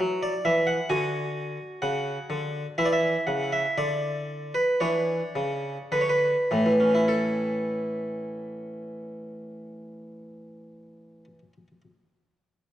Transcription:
Already playing: E4
0.00 F#3
0.22 D5
0.45 E3 E5
0.67 F#5
0.89 D3 F#4 G#5
1.82 C#3 F#5
2.30 D3
2.78 E3 E4 E5
2.86 D5
2.93 E5
3.27 C#3 F#5
3.52 E5
3.77 D3 D5
4.54 B4
4.80 E3 D4 C#5
5.36 C#3
5.92 D3 B4
6.01 C#5
6.09 B4
6.51 A2 E3
6.66 E3
6.80 C#4
6.94 E4
7.08 A4

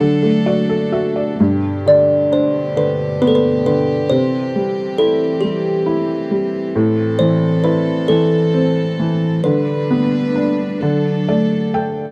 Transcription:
Already playing: D4 A4
0.00 D3 F#3
0.23 A3
0.46 F#4 D5
0.69 A4
0.92 F#4 E5
1.16 D5
1.40 G2 B2 D3 G4
1.86 D3 D5
2.32 D4 C5
2.76 D3 B4
3.22 B3 B4
3.27 A4
3.35 B4
3.66 D3 B4
4.10 C3 E3 C4 C5
4.56 G3
4.98 E4 A4
5.41 G3 G4
5.86 E4
6.31 G3
6.73 A2 A4
7.19 E3 C5
7.64 E4 B4
8.08 E3 A4
8.54 C4
8.99 E3
9.42 D3 G3 D4 B4
9.91 B3
10.36 D4
10.79 D3 F#3 A4
11.29 A3 D5
11.74 A4 G5

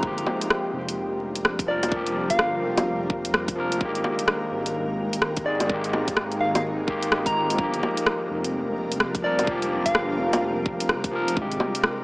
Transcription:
0.00 G1 F3 G3 A#3 D4 F4 A#4, kick
0.07 G4
0.18 closed hi-hat
0.27 low bongo
0.41 closed hi-hat
0.50 cross-stick
0.73 F1
0.89 closed hi-hat
1.35 closed hi-hat
1.45 cross-stick
1.59 kick, closed hi-hat
1.66 F3 A#3 D5
1.70 A#4
1.83 closed hi-hat, low bongo
1.88 F3 A#3, kick
1.96 G4
2.07 closed hi-hat
2.30 G1 F5, kick, closed hi-hat
2.39 cross-stick
2.63 F1
2.78 closed hi-hat, low bongo
3.10 kick
3.25 closed hi-hat
3.34 cross-stick
3.48 kick, closed hi-hat
3.56 F3 A#3
3.60 A#4
3.72 closed hi-hat
3.77 G#1 D#3 G#3 D#4 G4, kick
3.83 A#3 G4
3.95 closed hi-hat
4.04 low bongo
4.19 closed hi-hat
4.28 cross-stick
4.51 G#1
4.66 closed hi-hat
5.13 closed hi-hat
5.22 cross-stick
5.37 kick, closed hi-hat
5.44 D#3 G#3 A#3 D5
5.48 G#4
5.60 closed hi-hat, low bongo
5.66 D#3 G#3, kick
5.71 A#3 G4
5.84 closed hi-hat
5.93 low bongo
6.07 G#1, kick, closed hi-hat
6.17 cross-stick
6.32 closed hi-hat
6.40 G#1 F5
6.55 F5, closed hi-hat, low bongo
6.86 D#3 G#3 A#3 G4, kick
7.03 closed hi-hat
7.12 cross-stick
7.25 D#3 G#3 A#3 A#5, kick, closed hi-hat
7.29 F4
7.35 G#1
7.50 closed hi-hat
7.55 G1 F3 G3 A#3 D4 F4 A#4, kick
7.63 G4
7.74 closed hi-hat
7.83 low bongo
7.97 closed hi-hat
8.06 cross-stick
8.30 F1
8.44 closed hi-hat
8.92 closed hi-hat
9.00 cross-stick
9.15 kick, closed hi-hat
9.22 F3 A#3 D5
9.26 A#4
9.39 closed hi-hat, low bongo
9.43 F3 A#3, kick
9.51 G4
9.62 closed hi-hat
9.86 G1 F5, kick, closed hi-hat
9.95 cross-stick
10.18 F1
10.33 closed hi-hat, low bongo
10.66 kick
10.80 closed hi-hat
10.89 cross-stick
11.04 kick, closed hi-hat
11.12 F3 A#3
11.16 A#4
11.28 closed hi-hat
11.33 G#1 C3 G#3 D#4 G4 C5, kick
11.37 G#3
11.42 G4
11.52 closed hi-hat
11.60 low bongo
11.75 closed hi-hat
11.84 cross-stick

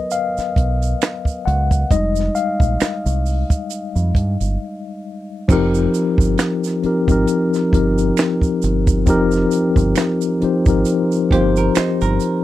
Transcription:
Already playing: F#3 B3 A#4 B4 D#5
0.11 F5, closed hi-hat, shaker
0.37 muted fingered electric bass stroke, snare, shaker
0.56 B1, kick, closed hi-hat
0.82 closed hi-hat, shaker
1.02 finger snap, snare, closed hi-hat, shaker
1.25 kick, shaker
1.46 C#2 F#5, closed hi-hat
1.71 kick, closed hi-hat, shaker
1.91 F1 G3 G#3 D#4 D#5, kick, closed hi-hat, shaker
2.16 snare, shaker
2.35 F5, closed hi-hat, shaker
2.60 A#1, kick, shaker
2.80 finger snap, muted fingered electric bass stroke, snare, closed hi-hat, shaker
3.06 C2, shaker
3.26 open hi-hat, shaker
3.50 kick, closed hi-hat, shaker
3.70 closed hi-hat, shaker
3.96 F2, shaker
4.15 G2, kick, closed hi-hat
4.40 G1, closed hi-hat, shaker
5.48 F1 F3 C4 D#4 G4, kick, crash, shaker
5.52 A#4
5.75 shaker
5.94 closed hi-hat, shaker
6.18 G1, kick, shaker
6.38 finger snap, snare, closed hi-hat, shaker
6.64 snare, shaker
6.83 F3 C4 D#4 G4 A#4, muted fingered electric bass stroke, closed hi-hat
7.07 G#1 F3 C4 D#4 G4, kick, closed hi-hat, shaker
7.12 A#4
7.27 closed hi-hat, shaker
7.54 snare, shaker
7.71 G1 F3 C4 D#4 G4 A#4, kick, closed hi-hat
7.98 closed hi-hat, shaker
8.17 finger snap, closed hi-hat, shaker
8.19 finger snap, snare
8.41 kick, shaker
8.62 G1, closed hi-hat, shaker
8.87 kick, shaker
9.06 F1 F3 C4 D#4 G4, kick, closed hi-hat, shaker
9.10 A#4
9.31 shaker
9.36 snare
9.51 closed hi-hat, shaker
9.76 G1, kick, closed hi-hat, shaker
9.96 finger snap, closed hi-hat, shaker
9.98 finger snap, snare
10.21 shaker
10.40 F3 C4 D#4 G4, muted fingered electric bass stroke, closed hi-hat
10.44 C5
10.65 G#1 F3 C4 D#4 G4 A#4, kick, closed hi-hat, shaker
10.85 closed hi-hat, shaker
11.12 shaker
11.29 G1 F3 A#3 C4 D#4 G4, kick, closed hi-hat
11.34 C5
11.56 A#4, shaker
11.75 D#4 C5, finger snap, muted fingered electric bass stroke, snare, closed hi-hat, shaker
12.01 G1 A#4, shaker
12.20 closed hi-hat, shaker

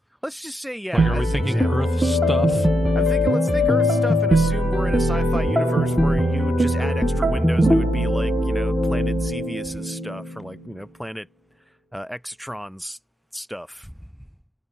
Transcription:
0.97 A1 E3 C4 A4 B4 C5
1.18 A4
1.39 A2 A4
1.60 E2 C4 B4
1.81 C5
2.02 C4 D5
2.22 C5 E5
2.43 E3
2.54 E2
2.64 A1 E3 A4
2.85 A1 D5
3.06 C5
3.27 E3 C4 C5
3.47 A1 D5
3.68 A2 C4
3.79 C5
3.89 D5 E5
4.10 E3
4.31 E1 E3 B3 G4 B4
4.52 G4
4.73 G1 G4
4.84 E1
4.93 E1 B3 A4
5.14 B4
5.35 B3 C5
5.46 B2
5.56 B4 E5
5.76 E3
5.97 E1 E3 G4
6.18 E2 C5
6.39 B4
6.60 B3 B4
6.81 A4
7.02 E1 B3 G4
7.22 E5
7.34 E2
7.44 E3
7.58 E3 A3
7.64 A1 E3 C4 A4 C5
7.70 E4

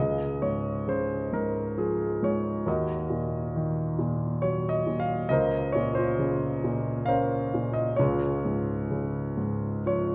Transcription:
Already playing: C#2 D#5
0.00 G#4
0.42 G#2 C#5
0.87 C#3 C5
1.32 G#2 A#4
1.77 F3 G#4
2.23 G#2 C#5
2.66 D#2 F#4 A#4 D#5
3.10 A#2
3.56 D#3
3.99 A#2
4.42 F#3 C#5
4.69 D#5
4.87 A#2
5.00 F5
5.29 C#2 A#4 C5 D#5
5.72 A#2 C#5
5.95 F4 C5
6.19 C#3
6.64 A#2
7.06 C#4 A#4 C5 F5
7.54 A#2
7.73 D#5
7.96 C#2 F4 G#4 C#5
8.45 G#2
8.91 C#3
9.37 G#2
9.86 F3 C#5

